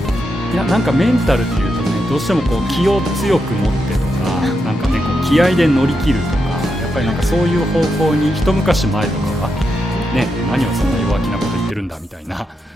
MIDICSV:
0, 0, Header, 1, 8, 480
1, 0, Start_track
1, 0, Tempo, 595829
1, 66, Time_signature, 4, 2, 24, 8
1, 9434, End_track
2, 0, Start_track
2, 0, Title_t, "String machine"
2, 0, Program_c, 0, 50
2, 65, Note_on_c, 0, 77, 74
2, 69, Note_on_c, 0, 85, 85
2, 71, Note_on_c, 0, 70, 80
2, 74, Note_on_c, 0, 80, 76
2, 1965, Note_off_c, 0, 77, 0
2, 1967, Note_off_c, 0, 85, 0
2, 1968, Note_off_c, 0, 70, 0
2, 1970, Note_off_c, 0, 80, 0
2, 1980, Note_on_c, 0, 79, 74
2, 1981, Note_on_c, 0, 70, 83
2, 1981, Note_on_c, 0, 84, 91
2, 1986, Note_on_c, 0, 75, 72
2, 3883, Note_off_c, 0, 79, 0
2, 3884, Note_off_c, 0, 70, 0
2, 3902, Note_on_c, 0, 77, 71
2, 3911, Note_on_c, 0, 68, 84
2, 5805, Note_off_c, 0, 77, 0
2, 5809, Note_on_c, 0, 79, 73
2, 7713, Note_off_c, 0, 84, 0
2, 7715, Note_off_c, 0, 75, 0
2, 7718, Note_off_c, 0, 68, 0
2, 7719, Note_off_c, 0, 79, 0
2, 7719, Note_on_c, 0, 80, 73
2, 7720, Note_on_c, 0, 77, 73
2, 7721, Note_on_c, 0, 70, 84
2, 7722, Note_on_c, 0, 82, 85
2, 9434, Note_off_c, 0, 70, 0
2, 9434, Note_off_c, 0, 77, 0
2, 9434, Note_off_c, 0, 80, 0
2, 9434, Note_off_c, 0, 82, 0
2, 9434, End_track
3, 0, Start_track
3, 0, Title_t, "Lead electric guitar"
3, 0, Program_c, 1, 29
3, 42, Note_on_c, 1, 73, 95
3, 493, Note_on_c, 1, 77, 95
3, 548, Note_off_c, 1, 73, 0
3, 736, Note_off_c, 1, 77, 0
3, 746, Note_on_c, 1, 77, 104
3, 992, Note_off_c, 1, 77, 0
3, 1002, Note_on_c, 1, 77, 110
3, 1221, Note_on_c, 1, 75, 90
3, 1261, Note_off_c, 1, 77, 0
3, 1449, Note_off_c, 1, 75, 0
3, 1452, Note_on_c, 1, 73, 97
3, 1936, Note_off_c, 1, 73, 0
3, 1939, Note_on_c, 1, 72, 83
3, 2649, Note_off_c, 1, 72, 0
3, 3896, Note_on_c, 1, 75, 86
3, 4393, Note_on_c, 1, 77, 90
3, 4395, Note_off_c, 1, 75, 0
3, 4861, Note_off_c, 1, 77, 0
3, 4871, Note_on_c, 1, 77, 105
3, 5115, Note_off_c, 1, 77, 0
3, 5126, Note_on_c, 1, 79, 89
3, 5351, Note_off_c, 1, 79, 0
3, 5355, Note_on_c, 1, 80, 109
3, 5597, Note_off_c, 1, 80, 0
3, 5603, Note_on_c, 1, 79, 98
3, 7483, Note_off_c, 1, 79, 0
3, 7710, Note_on_c, 1, 70, 88
3, 8194, Note_off_c, 1, 70, 0
3, 8203, Note_on_c, 1, 70, 78
3, 8693, Note_on_c, 1, 73, 105
3, 8710, Note_off_c, 1, 70, 0
3, 9051, Note_off_c, 1, 73, 0
3, 9055, Note_on_c, 1, 72, 92
3, 9410, Note_off_c, 1, 72, 0
3, 9434, End_track
4, 0, Start_track
4, 0, Title_t, "Overdriven electric guitar"
4, 0, Program_c, 2, 29
4, 85, Note_on_c, 2, 61, 78
4, 94, Note_on_c, 2, 65, 79
4, 1981, Note_on_c, 2, 51, 70
4, 1985, Note_off_c, 2, 61, 0
4, 1995, Note_off_c, 2, 65, 0
4, 1998, Note_on_c, 2, 67, 93
4, 3890, Note_off_c, 2, 51, 0
4, 3894, Note_on_c, 2, 53, 71
4, 3904, Note_off_c, 2, 67, 0
4, 3905, Note_on_c, 2, 56, 81
4, 3907, Note_on_c, 2, 68, 76
4, 3910, Note_on_c, 2, 60, 76
4, 5815, Note_off_c, 2, 60, 0
4, 5820, Note_off_c, 2, 53, 0
4, 5822, Note_off_c, 2, 56, 0
4, 5825, Note_on_c, 2, 60, 80
4, 5829, Note_off_c, 2, 68, 0
4, 5829, Note_on_c, 2, 63, 78
4, 5832, Note_on_c, 2, 68, 84
4, 7747, Note_off_c, 2, 60, 0
4, 7749, Note_off_c, 2, 63, 0
4, 7750, Note_off_c, 2, 68, 0
4, 7761, Note_on_c, 2, 61, 88
4, 7767, Note_on_c, 2, 65, 86
4, 9434, Note_off_c, 2, 61, 0
4, 9434, Note_off_c, 2, 65, 0
4, 9434, End_track
5, 0, Start_track
5, 0, Title_t, "Distorted electric guitar"
5, 0, Program_c, 3, 30
5, 47, Note_on_c, 3, 46, 98
5, 57, Note_on_c, 3, 53, 94
5, 68, Note_on_c, 3, 58, 97
5, 271, Note_off_c, 3, 58, 0
5, 274, Note_on_c, 3, 58, 82
5, 287, Note_off_c, 3, 53, 0
5, 297, Note_on_c, 3, 53, 65
5, 513, Note_off_c, 3, 46, 0
5, 523, Note_on_c, 3, 46, 84
5, 526, Note_off_c, 3, 53, 0
5, 536, Note_on_c, 3, 53, 83
5, 544, Note_off_c, 3, 58, 0
5, 547, Note_on_c, 3, 58, 85
5, 754, Note_off_c, 3, 58, 0
5, 758, Note_on_c, 3, 58, 75
5, 770, Note_off_c, 3, 53, 0
5, 780, Note_on_c, 3, 53, 69
5, 989, Note_off_c, 3, 46, 0
5, 999, Note_on_c, 3, 46, 94
5, 1003, Note_off_c, 3, 53, 0
5, 1011, Note_off_c, 3, 58, 0
5, 1013, Note_on_c, 3, 53, 108
5, 1020, Note_on_c, 3, 58, 116
5, 1236, Note_off_c, 3, 58, 0
5, 1245, Note_on_c, 3, 58, 73
5, 1261, Note_off_c, 3, 53, 0
5, 1271, Note_on_c, 3, 53, 61
5, 1479, Note_off_c, 3, 46, 0
5, 1489, Note_on_c, 3, 46, 84
5, 1491, Note_off_c, 3, 53, 0
5, 1498, Note_off_c, 3, 58, 0
5, 1500, Note_on_c, 3, 53, 81
5, 1508, Note_on_c, 3, 58, 79
5, 1719, Note_off_c, 3, 58, 0
5, 1728, Note_on_c, 3, 58, 66
5, 1736, Note_off_c, 3, 53, 0
5, 1746, Note_on_c, 3, 53, 54
5, 1962, Note_off_c, 3, 46, 0
5, 1962, Note_off_c, 3, 58, 0
5, 1969, Note_on_c, 3, 48, 97
5, 1971, Note_off_c, 3, 53, 0
5, 1982, Note_on_c, 3, 55, 100
5, 1996, Note_on_c, 3, 60, 107
5, 2213, Note_off_c, 3, 60, 0
5, 2216, Note_on_c, 3, 60, 80
5, 2230, Note_off_c, 3, 55, 0
5, 2239, Note_on_c, 3, 55, 64
5, 2439, Note_off_c, 3, 48, 0
5, 2449, Note_on_c, 3, 48, 80
5, 2455, Note_off_c, 3, 55, 0
5, 2464, Note_on_c, 3, 55, 80
5, 2469, Note_off_c, 3, 60, 0
5, 2473, Note_on_c, 3, 60, 77
5, 2690, Note_off_c, 3, 60, 0
5, 2693, Note_on_c, 3, 60, 70
5, 2709, Note_off_c, 3, 55, 0
5, 2719, Note_on_c, 3, 55, 58
5, 2919, Note_off_c, 3, 48, 0
5, 2928, Note_on_c, 3, 48, 87
5, 2932, Note_off_c, 3, 55, 0
5, 2941, Note_on_c, 3, 55, 92
5, 2946, Note_off_c, 3, 60, 0
5, 2949, Note_on_c, 3, 60, 104
5, 3173, Note_off_c, 3, 60, 0
5, 3176, Note_on_c, 3, 60, 77
5, 3191, Note_off_c, 3, 55, 0
5, 3200, Note_on_c, 3, 55, 64
5, 3406, Note_off_c, 3, 48, 0
5, 3416, Note_off_c, 3, 55, 0
5, 3416, Note_on_c, 3, 48, 80
5, 3425, Note_on_c, 3, 55, 81
5, 3434, Note_off_c, 3, 60, 0
5, 3437, Note_on_c, 3, 60, 88
5, 3659, Note_off_c, 3, 60, 0
5, 3662, Note_on_c, 3, 60, 71
5, 3678, Note_off_c, 3, 55, 0
5, 3688, Note_on_c, 3, 55, 55
5, 3886, Note_off_c, 3, 48, 0
5, 3902, Note_off_c, 3, 55, 0
5, 3902, Note_on_c, 3, 41, 88
5, 3917, Note_on_c, 3, 48, 98
5, 3927, Note_on_c, 3, 53, 104
5, 4133, Note_off_c, 3, 53, 0
5, 4142, Note_on_c, 3, 53, 76
5, 4162, Note_off_c, 3, 48, 0
5, 4172, Note_on_c, 3, 48, 64
5, 4367, Note_off_c, 3, 41, 0
5, 4377, Note_on_c, 3, 41, 78
5, 4382, Note_off_c, 3, 48, 0
5, 4391, Note_on_c, 3, 48, 81
5, 4393, Note_off_c, 3, 53, 0
5, 4403, Note_on_c, 3, 53, 87
5, 4618, Note_off_c, 3, 53, 0
5, 4628, Note_on_c, 3, 53, 72
5, 4636, Note_off_c, 3, 48, 0
5, 4646, Note_on_c, 3, 48, 57
5, 4835, Note_off_c, 3, 41, 0
5, 4845, Note_on_c, 3, 41, 95
5, 4849, Note_off_c, 3, 48, 0
5, 4858, Note_on_c, 3, 48, 96
5, 4863, Note_off_c, 3, 53, 0
5, 4873, Note_on_c, 3, 53, 108
5, 5074, Note_off_c, 3, 53, 0
5, 5084, Note_on_c, 3, 53, 70
5, 5096, Note_off_c, 3, 48, 0
5, 5106, Note_on_c, 3, 48, 63
5, 5314, Note_off_c, 3, 41, 0
5, 5323, Note_on_c, 3, 41, 81
5, 5326, Note_off_c, 3, 48, 0
5, 5336, Note_off_c, 3, 53, 0
5, 5336, Note_on_c, 3, 48, 81
5, 5346, Note_on_c, 3, 53, 87
5, 5565, Note_off_c, 3, 53, 0
5, 5575, Note_on_c, 3, 53, 69
5, 5586, Note_off_c, 3, 48, 0
5, 5595, Note_on_c, 3, 48, 60
5, 5794, Note_off_c, 3, 41, 0
5, 5798, Note_on_c, 3, 44, 90
5, 5805, Note_off_c, 3, 48, 0
5, 5806, Note_off_c, 3, 53, 0
5, 5808, Note_on_c, 3, 51, 99
5, 5819, Note_on_c, 3, 56, 104
5, 6043, Note_off_c, 3, 56, 0
5, 6046, Note_on_c, 3, 56, 81
5, 6057, Note_off_c, 3, 51, 0
5, 6067, Note_on_c, 3, 51, 61
5, 6290, Note_off_c, 3, 44, 0
5, 6299, Note_on_c, 3, 44, 81
5, 6306, Note_off_c, 3, 51, 0
5, 6315, Note_off_c, 3, 56, 0
5, 6316, Note_on_c, 3, 51, 76
5, 6319, Note_on_c, 3, 56, 84
5, 6482, Note_off_c, 3, 60, 0
5, 6545, Note_off_c, 3, 56, 0
5, 6548, Note_on_c, 3, 56, 78
5, 6557, Note_off_c, 3, 51, 0
5, 6567, Note_on_c, 3, 51, 66
5, 6770, Note_off_c, 3, 44, 0
5, 6780, Note_off_c, 3, 51, 0
5, 6780, Note_on_c, 3, 44, 97
5, 6789, Note_off_c, 3, 56, 0
5, 6790, Note_on_c, 3, 51, 106
5, 6798, Note_on_c, 3, 56, 104
5, 7004, Note_off_c, 3, 56, 0
5, 7014, Note_on_c, 3, 56, 82
5, 7027, Note_off_c, 3, 51, 0
5, 7037, Note_on_c, 3, 51, 62
5, 7249, Note_off_c, 3, 44, 0
5, 7257, Note_off_c, 3, 51, 0
5, 7258, Note_on_c, 3, 44, 76
5, 7265, Note_off_c, 3, 56, 0
5, 7267, Note_on_c, 3, 51, 82
5, 7275, Note_on_c, 3, 56, 81
5, 7490, Note_off_c, 3, 56, 0
5, 7499, Note_on_c, 3, 56, 75
5, 7507, Note_off_c, 3, 51, 0
5, 7516, Note_on_c, 3, 51, 64
5, 7728, Note_off_c, 3, 44, 0
5, 7729, Note_off_c, 3, 56, 0
5, 7730, Note_off_c, 3, 51, 0
5, 7733, Note_on_c, 3, 46, 88
5, 7752, Note_on_c, 3, 53, 98
5, 7758, Note_on_c, 3, 58, 90
5, 7976, Note_off_c, 3, 58, 0
5, 7980, Note_on_c, 3, 58, 73
5, 7992, Note_off_c, 3, 53, 0
5, 8001, Note_on_c, 3, 53, 68
5, 8202, Note_off_c, 3, 46, 0
5, 8212, Note_on_c, 3, 46, 75
5, 8214, Note_off_c, 3, 53, 0
5, 8223, Note_on_c, 3, 53, 85
5, 8232, Note_off_c, 3, 58, 0
5, 8235, Note_on_c, 3, 58, 93
5, 8449, Note_off_c, 3, 58, 0
5, 8452, Note_on_c, 3, 58, 82
5, 8465, Note_off_c, 3, 53, 0
5, 8475, Note_on_c, 3, 53, 67
5, 8680, Note_off_c, 3, 46, 0
5, 8687, Note_off_c, 3, 53, 0
5, 8690, Note_on_c, 3, 46, 100
5, 8696, Note_on_c, 3, 53, 99
5, 8697, Note_off_c, 3, 58, 0
5, 8707, Note_on_c, 3, 58, 106
5, 8921, Note_off_c, 3, 58, 0
5, 8931, Note_on_c, 3, 58, 71
5, 8943, Note_off_c, 3, 53, 0
5, 8953, Note_on_c, 3, 53, 63
5, 9169, Note_off_c, 3, 46, 0
5, 9179, Note_on_c, 3, 46, 73
5, 9185, Note_off_c, 3, 53, 0
5, 9194, Note_on_c, 3, 53, 84
5, 9196, Note_off_c, 3, 58, 0
5, 9206, Note_on_c, 3, 58, 91
5, 9418, Note_off_c, 3, 58, 0
5, 9434, Note_off_c, 3, 46, 0
5, 9434, Note_off_c, 3, 53, 0
5, 9434, End_track
6, 0, Start_track
6, 0, Title_t, "Overdriven electric guitar"
6, 0, Program_c, 4, 29
6, 4639, Note_on_c, 4, 41, 70
6, 5323, Note_off_c, 4, 41, 0
6, 6554, Note_on_c, 4, 44, 75
6, 7252, Note_off_c, 4, 44, 0
6, 8472, Note_on_c, 4, 46, 67
6, 9164, Note_off_c, 4, 46, 0
6, 9434, End_track
7, 0, Start_track
7, 0, Title_t, "Picked electric bass"
7, 0, Program_c, 5, 34
7, 66, Note_on_c, 5, 34, 99
7, 513, Note_off_c, 5, 34, 0
7, 542, Note_on_c, 5, 34, 92
7, 991, Note_off_c, 5, 34, 0
7, 1028, Note_on_c, 5, 34, 92
7, 1246, Note_off_c, 5, 34, 0
7, 1264, Note_on_c, 5, 34, 81
7, 1484, Note_off_c, 5, 34, 0
7, 1505, Note_on_c, 5, 34, 91
7, 1953, Note_off_c, 5, 34, 0
7, 1981, Note_on_c, 5, 36, 98
7, 2202, Note_off_c, 5, 36, 0
7, 2226, Note_on_c, 5, 36, 79
7, 2445, Note_off_c, 5, 36, 0
7, 2457, Note_on_c, 5, 36, 86
7, 2680, Note_off_c, 5, 36, 0
7, 2697, Note_on_c, 5, 36, 90
7, 2920, Note_off_c, 5, 36, 0
7, 2942, Note_on_c, 5, 36, 95
7, 3163, Note_off_c, 5, 36, 0
7, 3185, Note_on_c, 5, 36, 84
7, 3404, Note_off_c, 5, 36, 0
7, 3413, Note_on_c, 5, 34, 97
7, 3637, Note_off_c, 5, 34, 0
7, 3653, Note_on_c, 5, 34, 91
7, 3877, Note_off_c, 5, 34, 0
7, 3909, Note_on_c, 5, 29, 96
7, 4354, Note_off_c, 5, 29, 0
7, 4379, Note_on_c, 5, 29, 93
7, 4830, Note_off_c, 5, 29, 0
7, 4865, Note_on_c, 5, 29, 94
7, 5085, Note_off_c, 5, 29, 0
7, 5104, Note_on_c, 5, 29, 86
7, 5324, Note_off_c, 5, 29, 0
7, 5344, Note_on_c, 5, 29, 97
7, 5793, Note_off_c, 5, 29, 0
7, 5823, Note_on_c, 5, 32, 97
7, 6043, Note_off_c, 5, 32, 0
7, 6067, Note_on_c, 5, 32, 82
7, 6286, Note_off_c, 5, 32, 0
7, 6306, Note_on_c, 5, 32, 92
7, 6525, Note_off_c, 5, 32, 0
7, 6546, Note_on_c, 5, 32, 89
7, 6765, Note_off_c, 5, 32, 0
7, 6787, Note_on_c, 5, 32, 93
7, 7006, Note_off_c, 5, 32, 0
7, 7026, Note_on_c, 5, 32, 91
7, 7245, Note_off_c, 5, 32, 0
7, 7266, Note_on_c, 5, 29, 95
7, 7486, Note_off_c, 5, 29, 0
7, 7506, Note_on_c, 5, 29, 90
7, 7746, Note_off_c, 5, 29, 0
7, 7746, Note_on_c, 5, 34, 101
7, 8195, Note_off_c, 5, 34, 0
7, 8227, Note_on_c, 5, 34, 89
7, 8675, Note_off_c, 5, 34, 0
7, 8710, Note_on_c, 5, 34, 92
7, 8928, Note_off_c, 5, 34, 0
7, 8950, Note_on_c, 5, 34, 85
7, 9168, Note_off_c, 5, 34, 0
7, 9199, Note_on_c, 5, 34, 93
7, 9434, Note_off_c, 5, 34, 0
7, 9434, End_track
8, 0, Start_track
8, 0, Title_t, "Drums"
8, 70, Note_on_c, 9, 36, 112
8, 71, Note_on_c, 9, 49, 100
8, 150, Note_off_c, 9, 36, 0
8, 152, Note_off_c, 9, 49, 0
8, 547, Note_on_c, 9, 46, 59
8, 553, Note_on_c, 9, 54, 87
8, 556, Note_on_c, 9, 38, 102
8, 627, Note_off_c, 9, 46, 0
8, 634, Note_off_c, 9, 54, 0
8, 636, Note_off_c, 9, 38, 0
8, 1027, Note_on_c, 9, 36, 88
8, 1027, Note_on_c, 9, 46, 66
8, 1107, Note_off_c, 9, 36, 0
8, 1107, Note_off_c, 9, 46, 0
8, 1264, Note_on_c, 9, 36, 87
8, 1345, Note_off_c, 9, 36, 0
8, 1390, Note_on_c, 9, 38, 34
8, 1471, Note_off_c, 9, 38, 0
8, 1493, Note_on_c, 9, 46, 63
8, 1502, Note_on_c, 9, 38, 120
8, 1505, Note_on_c, 9, 54, 86
8, 1574, Note_off_c, 9, 46, 0
8, 1583, Note_off_c, 9, 38, 0
8, 1586, Note_off_c, 9, 54, 0
8, 1982, Note_on_c, 9, 36, 109
8, 1983, Note_on_c, 9, 46, 60
8, 2062, Note_off_c, 9, 36, 0
8, 2064, Note_off_c, 9, 46, 0
8, 2458, Note_on_c, 9, 54, 92
8, 2459, Note_on_c, 9, 46, 55
8, 2468, Note_on_c, 9, 38, 99
8, 2539, Note_off_c, 9, 54, 0
8, 2540, Note_off_c, 9, 46, 0
8, 2548, Note_off_c, 9, 38, 0
8, 2939, Note_on_c, 9, 46, 53
8, 2942, Note_on_c, 9, 36, 84
8, 3020, Note_off_c, 9, 46, 0
8, 3022, Note_off_c, 9, 36, 0
8, 3183, Note_on_c, 9, 36, 89
8, 3264, Note_off_c, 9, 36, 0
8, 3317, Note_on_c, 9, 38, 32
8, 3397, Note_off_c, 9, 38, 0
8, 3419, Note_on_c, 9, 54, 91
8, 3429, Note_on_c, 9, 46, 59
8, 3438, Note_on_c, 9, 38, 115
8, 3500, Note_off_c, 9, 54, 0
8, 3510, Note_off_c, 9, 46, 0
8, 3519, Note_off_c, 9, 38, 0
8, 3903, Note_on_c, 9, 57, 99
8, 3904, Note_on_c, 9, 36, 111
8, 3984, Note_off_c, 9, 36, 0
8, 3984, Note_off_c, 9, 57, 0
8, 4379, Note_on_c, 9, 54, 105
8, 4384, Note_on_c, 9, 46, 62
8, 4393, Note_on_c, 9, 38, 108
8, 4459, Note_off_c, 9, 54, 0
8, 4464, Note_off_c, 9, 46, 0
8, 4473, Note_off_c, 9, 38, 0
8, 4862, Note_on_c, 9, 36, 82
8, 4864, Note_on_c, 9, 46, 62
8, 4943, Note_off_c, 9, 36, 0
8, 4944, Note_off_c, 9, 46, 0
8, 5101, Note_on_c, 9, 36, 83
8, 5182, Note_off_c, 9, 36, 0
8, 5234, Note_on_c, 9, 38, 34
8, 5314, Note_off_c, 9, 38, 0
8, 5339, Note_on_c, 9, 46, 61
8, 5347, Note_on_c, 9, 54, 89
8, 5348, Note_on_c, 9, 38, 115
8, 5420, Note_off_c, 9, 46, 0
8, 5427, Note_off_c, 9, 54, 0
8, 5428, Note_off_c, 9, 38, 0
8, 5817, Note_on_c, 9, 46, 62
8, 5821, Note_on_c, 9, 36, 114
8, 5898, Note_off_c, 9, 46, 0
8, 5902, Note_off_c, 9, 36, 0
8, 6301, Note_on_c, 9, 46, 57
8, 6303, Note_on_c, 9, 54, 97
8, 6310, Note_on_c, 9, 38, 112
8, 6381, Note_off_c, 9, 46, 0
8, 6383, Note_off_c, 9, 54, 0
8, 6390, Note_off_c, 9, 38, 0
8, 6783, Note_on_c, 9, 46, 55
8, 6784, Note_on_c, 9, 36, 86
8, 6863, Note_off_c, 9, 46, 0
8, 6864, Note_off_c, 9, 36, 0
8, 7025, Note_on_c, 9, 36, 93
8, 7105, Note_off_c, 9, 36, 0
8, 7265, Note_on_c, 9, 54, 97
8, 7267, Note_on_c, 9, 46, 60
8, 7276, Note_on_c, 9, 38, 117
8, 7345, Note_off_c, 9, 54, 0
8, 7347, Note_off_c, 9, 46, 0
8, 7356, Note_off_c, 9, 38, 0
8, 7746, Note_on_c, 9, 36, 111
8, 7749, Note_on_c, 9, 49, 100
8, 7827, Note_off_c, 9, 36, 0
8, 7830, Note_off_c, 9, 49, 0
8, 8225, Note_on_c, 9, 46, 54
8, 8228, Note_on_c, 9, 54, 99
8, 8234, Note_on_c, 9, 38, 103
8, 8306, Note_off_c, 9, 46, 0
8, 8309, Note_off_c, 9, 54, 0
8, 8315, Note_off_c, 9, 38, 0
8, 8706, Note_on_c, 9, 36, 82
8, 8706, Note_on_c, 9, 46, 64
8, 8786, Note_off_c, 9, 36, 0
8, 8786, Note_off_c, 9, 46, 0
8, 8945, Note_on_c, 9, 36, 85
8, 9026, Note_off_c, 9, 36, 0
8, 9190, Note_on_c, 9, 46, 64
8, 9191, Note_on_c, 9, 54, 94
8, 9199, Note_on_c, 9, 38, 114
8, 9271, Note_off_c, 9, 46, 0
8, 9272, Note_off_c, 9, 54, 0
8, 9280, Note_off_c, 9, 38, 0
8, 9434, End_track
0, 0, End_of_file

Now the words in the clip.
いや、なんかメンタルっていうとね、どうしてもこう気を強く持ってとか、なんかね、こう気合で乗り切るとか、やっぱりなんかそういう方向に、一昔前とかは、ね、何をそんな弱気なこと言ってるんだみたいな